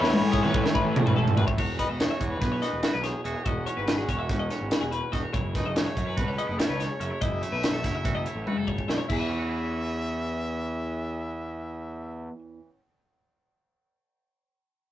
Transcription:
Already playing: A2 E3 A3 C#4 E4 C#5
0.01 E2 B4, snare
0.14 high tom
0.22 A2 G#4
0.32 G#4, kick
0.43 B4, mid tom
0.54 A2, kick
0.64 C#5, snare
0.74 A1 B4, kick
0.85 A1
0.95 G#4, mid tom
1.06 B4, floor tom
1.16 A1 A4
1.28 floor tom
1.37 F1 B4, floor tom
1.47 C#5, kick
1.58 E1 E2 F#4 C#5, kick, crash
1.79 C#4 B4 D#5, kick, closed hi-hat
1.89 E1 D#5
2.00 C#5, snare, closed hi-hat
2.10 E5
2.20 E2 E3 F#4 C#5, kick, closed hi-hat
2.30 B4
2.41 B1 G#4 B4, kick, snare, closed hi-hat
2.52 C#5
2.62 F#4 D#5, snare, closed hi-hat
2.73 E1
2.82 B2 F#4 B4 E5, snare, closed hi-hat
2.93 B1 G#4 B4
3.03 G#4 C#5, snare, closed hi-hat
3.24 E1 E2 F#4 G#4 E5, closed hi-hat
3.35 C#5
3.44 E1 E2 C#4 F#4 D#5, kick, closed hi-hat
3.67 C#4 C#5, closed hi-hat
3.77 G#1 B4
3.88 snare, closed hi-hat
3.98 G#4
4.08 E1 E3 C#4 C#5, kick, closed hi-hat
4.19 E5
4.29 E1 C#4, kick, snare, closed hi-hat
4.39 D#5
4.50 C#4 C#5, snare, closed hi-hat
4.61 G#1
4.71 B2 C#4 B4, snare, closed hi-hat
4.81 E1 G#4
4.91 B4, closed hi-hat
5.12 E1 E2 F#4 D#5, kick, snare, closed hi-hat
5.23 C#5
5.33 F#1 F#2 E4 C#5, kick, closed hi-hat
5.55 A3 B4 D#5, kick, snare, closed hi-hat
5.66 F#1 D#5
5.76 C#5, snare, closed hi-hat
5.86 E5
5.95 F#2 F#3 C#4 C#5, kick, closed hi-hat
6.06 E4 B4
6.17 C#2 F#4 B4, kick, closed hi-hat
6.26 A4 C#5
6.37 C#4 D#5, closed hi-hat
6.47 F#1 E4
6.58 C#3 A4 C#5 E5, snare, closed hi-hat
6.69 C#2 B4
6.80 C#5, snare, closed hi-hat
6.99 F#1 F#2 C#4 E5, closed hi-hat
7.10 E4 C#5
7.21 F#1 F#2 E4 D#5 E5, kick, closed hi-hat
7.42 A3 C#5, closed hi-hat
7.52 B1 B4
7.63 snare, closed hi-hat
7.74 A4
7.83 F#1 F#3 E4 C#5, kick, snare, closed hi-hat
7.95 E5
8.05 F#1 F#4, kick, closed hi-hat
8.15 A4 D#5
8.26 E4 C#5, closed hi-hat
8.35 A1
8.46 C#3 F#4 B4, high tom
8.57 F#1 A4
8.67 C#5, kick
8.78 kick
8.88 B1 F#2 E4 D#5, snare
8.98 C#5
9.09 E2 E4 G#4 E5, kick, crash
9.16 E3 B4
9.21 E5
9.29 C#4
9.39 F#4
9.49 G#4

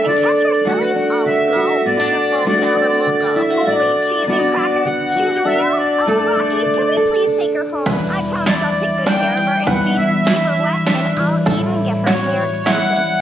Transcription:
Already playing: A3 A4
0.06 D3 D4 D5
0.65 D2 A3 D4 F#4 F#5
0.96 D4
1.26 D3 E5
1.56 F#4
1.86 A2 B3 D5
2.00 D4
2.45 D2 A3 D4 F#4 D5
2.76 D4
3.07 D3
3.36 E4 E5
3.50 F#4
3.66 A2 D4 D5
4.27 D2 B3 D4 F#4 D5
4.57 D4
4.85 D3 F#5
5.16 F#4
5.45 D2 D4 E5
5.76 D5
6.06 G2 A3 D4 A4
6.37 D4
6.66 D3
6.97 A4
7.27 D3 D4
7.86 E2 B2 E3 G3 D4 E4 B4, kick, crash, ride
8.46 E3 G3 D4 E4 D5, snare, ride
9.06 E3 G3 D4 E4 G5, snare, ride
9.35 E3 G3 D4 E4, ride
9.66 E2 B2 E3 G3 D4 E4 B4 F#5, kick, ride
9.95 E3 E5
10.25 E3 G3 D4 E4, snare, ride
10.57 E3 G3 D4 E4
10.87 E3 G3 D4 E4, snare, ride
11.17 E3 G3 D4 E4, ride
11.46 A1 A2 E3 G3 C#4 E4 A4, kick, ride, shaker
11.91 shaker
12.05 E3 G3 C#4 E4 F#4 C#5, snare, ride
12.36 G3 C#4 E4, shaker
12.66 E3 G3 C#4 E4 F#5, snare, ride
12.81 shaker
12.96 G3 C#4 E4, ride
13.12 shaker

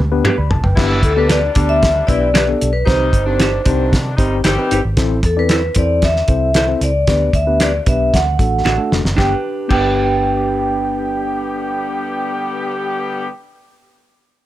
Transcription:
0.00 D2
0.12 B3 D4 G4 B4
0.25 D4 G4 B4, finger snap, mid tom
0.38 D2 D5 B5
0.50 F1 A5, floor tom
0.64 F#1 B4 G5, floor tom
0.76 G1 B2 E3 G3 B3 D4 E4 G4 B4, kick, snare, crash
1.03 D2 A4, kick, closed hi-hat
1.15 B2 D3 G3 B3 D4 G4 A4 B4
1.29 D4 G4 B4 D5, finger snap, snare, closed hi-hat
1.53 D2 B2 D3 G3 B3 D4 G4 D5, kick, closed hi-hat
1.69 E5
1.83 kick, snare, closed hi-hat
2.07 B1 E3 B3 C4 D4 E4 G4 B4 D5, kick, closed hi-hat
2.34 D4 G4 B4, finger snap, snare, closed hi-hat
2.48 B3 D4 G4 A4
2.61 B1, closed hi-hat
2.73 B4
2.85 C2 C3 D#3 G3 C4 D#4 G4 C5, kick, snare, closed hi-hat
3.13 G1, kick, closed hi-hat
3.25 G2 D3 D#3 C4 D4 D#4 G4 C5
3.40 D#4 G4 C5, finger snap, snare, closed hi-hat
3.64 C2 G2 D3 D#3 C4 D4 D#4 G4 C5, kick, closed hi-hat
3.93 C3, kick, snare, closed hi-hat
4.17 G1 C3 D#3 G3 C4 D#4 G4 C5, kick, closed hi-hat
4.44 G1 D#3 G3 C4 D#4 G4 C5, finger snap, snare, closed hi-hat
4.58 C4 D#4 G4 B4
4.71 G1 D#4 G4 C5, closed hi-hat
4.85 G#1
4.97 A1 C4 E4 A4 C5, kick, snare, closed hi-hat
5.23 E2 A4, kick, closed hi-hat
5.36 C4 E4 A4 B4 D5
5.49 E4 A4 C5, finger snap, snare, closed hi-hat
5.75 E2 C4 E4 A4 C5 D5, kick, closed hi-hat
6.02 E5, kick, snare, closed hi-hat
6.16 snare
6.28 C2 C4 E4 A4 C5, kick, closed hi-hat
6.54 E4 A4 C5, finger snap, snare, closed hi-hat
6.68 C4 E4 A4 C5
6.81 C#2 D5, closed hi-hat
7.07 D2 B3 D4 G4 B4 D5, kick, snare, closed hi-hat
7.33 D2 E5, kick, closed hi-hat
7.47 B3 D4 G4 B4
7.60 D4 G4 B4 D5, finger snap, snare, closed hi-hat
7.86 B1 B3 D4 G4 B4 E5, kick, closed hi-hat
8.13 D2 F#5, kick, snare, closed hi-hat
8.39 A1 A3 D4 F#4 A4, kick, closed hi-hat
8.65 A1 D4 F#4 A4, finger snap, snare
8.78 A3 D4 F#4 A4
8.92 F1, snare
9.04 F#1, snare
9.15 G1 D3 G3 B3 D4 G4 B4 G5, finger snap, kick, snare
9.19 G4 B4
9.68 G1 D3 G3 B3 D4 G4 G5, finger snap, kick, crash
9.72 B4

